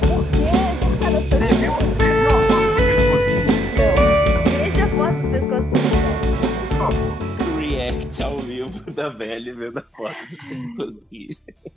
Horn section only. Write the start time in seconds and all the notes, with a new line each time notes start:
3.95 D3 A3 F#4
5.92 D3 A3 F#4
6.32 E3 C#4 E4
6.42 D3 A3 F#4
6.70 F#3 D4 A4
6.92 D3 A3 F#4
7.21 E3 C#4 E4
7.40 D3 A3 F#4